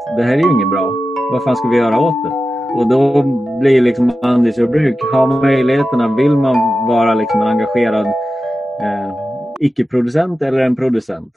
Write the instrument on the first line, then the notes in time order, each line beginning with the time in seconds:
celesta
Already playing: B4 D5 E5 G#5
0.07 D5
0.43 C#4 C#6
0.80 A4
1.16 C#5 B5
1.54 A5
1.92 D4 A5
2.30 B4 F#5
2.69 E4 G#5
3.07 B4
3.46 E5
3.85 B4
4.23 E5
4.62 B4
5.01 A4 C#6
5.41 C#5
5.79 E5 B5
6.17 C#5
6.54 E5 A5
6.92 C#5
7.30 B4 G#5
7.67 D5
8.05 E5 G#5
8.43 D5
8.80 G#5
9.18 D5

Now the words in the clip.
Det här är ju inget bra. Vad fan ska vi göra åt det? Och då blir liksom andelsjordbruk, har man möjligheterna, vill man vara liksom en engagerad eh, icke-producent eller en producent?